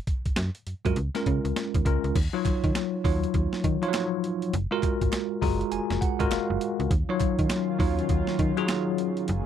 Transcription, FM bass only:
0.26 F#2
0.37 F#2
0.67 F#2
0.86 F#2
0.96 C#2
1.27 C#3
1.45 C#2
1.75 D#2
1.86 C#2
2.04 C#2
2.15 D#2
2.45 D#3
2.64 D#3
3.05 D#2
3.34 D#2
3.64 D#3
4.54 F#1
5.02 G#1
5.42 F#1
5.72 F1
5.90 F1
6.20 G#1
6.32 F#1
6.50 F#1
6.80 C#2
6.91 D#2
7.21 D#3
7.39 D#3
7.80 D#2
8.10 D#2
8.39 D#3
9.29 F#1

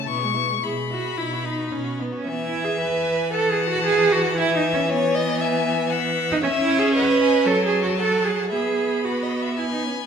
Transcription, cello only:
0.09 B2
0.65 B2
1.19 B2
1.73 B2
2.16 C#4
2.28 B3
2.47 E4
2.64 G#4
2.81 B4
3.34 A4
3.53 G#4
3.70 F#4
3.86 G#4
4.12 F#4
4.38 E4
4.56 D#4
4.74 C#4
4.90 B3
6.32 D#4
6.43 C#4
6.62 E4
6.79 G#4
6.95 B4
7.47 A4
7.65 G#4
7.83 F#4
7.99 A4
8.25 G#4
8.52 G#4
9.04 F#4
9.58 E4
9.72 D#4
9.84 C#4
9.98 B3

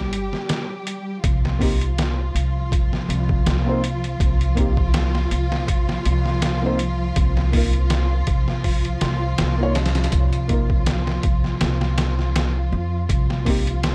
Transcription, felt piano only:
1.59 A#3 C4 D#4
1.63 G4
3.64 A#3 C4 D#4
3.69 C5
4.55 A#3 C4 D#4
4.60 G4
6.61 A#3 C4 D#4
6.66 C5
7.52 A#3 D#4 F4
7.57 A#4
9.58 A#3 D#4 F4
9.63 C#5
10.48 A#3 D#4 F4
10.53 A#4
13.45 A#3 C4 D#4
13.50 G4

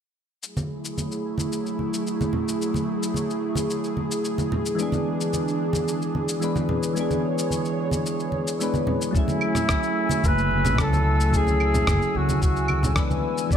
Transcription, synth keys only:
4.75 E3 G#3 B3
4.80 D4 G#4
6.40 E3 G#3 B3 D4
6.44 B4
6.93 E3 G#3 B3
6.99 D4 G#4
8.59 E3 G#3 B3 D4 B4
9.11 F#3 A3 C#4
9.17 E4 G#4
10.77 F#3 A3 C#4 E4
10.81 A4
11.30 F#3 A3 C#4
11.36 E4 G#4
12.95 E3 G#3 B3 D4 B4
13.47 E3 G#3
13.52 B3 D4

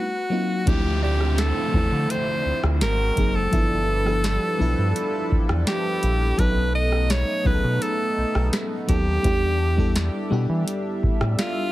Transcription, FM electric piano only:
0.30 F#3 A#3 C4 D#4 F4
0.66 F3 A3 C4 D4 E4
1.73 F3 A3 C4 D4 E4
3.16 F#3 A#3 C4 D#4 G#4
3.51 F3 B3 D4 E4 A4
4.05 F3 B3 D4 E4 A4
4.58 F3 B3 D4 E4 A4
6.37 F#3 B3 C#4 D#4 A4
7.44 F#3 B3 C#4 D#4 G#4
7.54 A4
8.87 F#3 B3 C#4 D#4 A4
9.23 G3 B3 D4 E4 G4
9.76 G3 B3 D4 E4 A4
10.30 G3 B3 D4 E4 G4

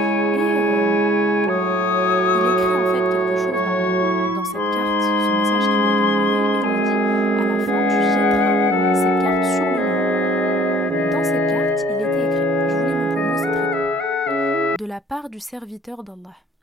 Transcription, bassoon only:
Already playing: C#3
1.46 A2
4.55 G#2
6.64 F#2
7.67 E2
8.71 F#2
9.77 G#2
10.90 C#3
14.27 C#3

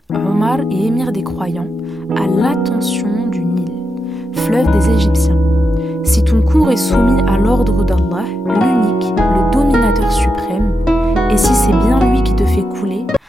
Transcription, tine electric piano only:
0.10 E3 B3 D#4
0.14 G#4
2.09 E3 B3 D#4 G#4
2.36 F#3 B3 C#4
2.41 A#4
4.36 E3 C#4 D#4 B4
4.63 E3 C#4 D#4
4.68 B4
6.62 F#3 C#4 E4 A#4
6.90 F#3 C#4 E4
6.94 A#4
8.46 F#3 C#4 E4
8.50 A#4
9.16 G#3 D#4 E4
9.21 B4
11.15 G#3 D#4 E4 B4
11.42 F#3 B3 C#4
11.47 A#4

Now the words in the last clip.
Omar et émir des croyants, à l'attention du Nil, fleuve des Égyptiens. Si ton cours est soumis à l'ordre d'Allah, l'unique, le dominateur suprême, et si c'est bien lui qui te fait couler,